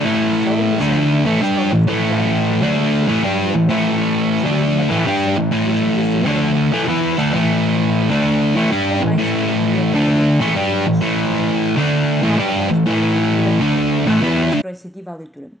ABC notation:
X:1
M:4/4
L:1/8
Q:"Swing" 1/4=131
K:Ddor
V:1 name="Distorted electric guitar" clef=bass
[A,,E,A,]3 [D,A,D]2 [A,,E,A,] [G,DG] [A,,E,] | [A,,E,A,]3 [D,A,D]2 [A,,E,A,] [G,DG] [A,,E,] | [A,,E,A,]3 [D,A,D]2 [A,,E,A,] [G,DG] [A,,E,] | [A,,E,A,]3 [D,A,D]2 [A,,E,A,] [E,B,E] [D,A,D] |
[A,,E,A,]3 [D,A,D]2 [A,,E,A,] [G,DG] [A,,E,] | [A,,E,A,]3 [D,A,D]2 [A,,E,A,] [G,DG] [A,,E,] | [A,,E,A,]3 [D,A,D]2 [A,,E,A,] [G,DG] [A,,E,] | [A,,E,A,]3 [D,A,D]2 [A,,E,A,] [E,B,E] [D,A,D] |]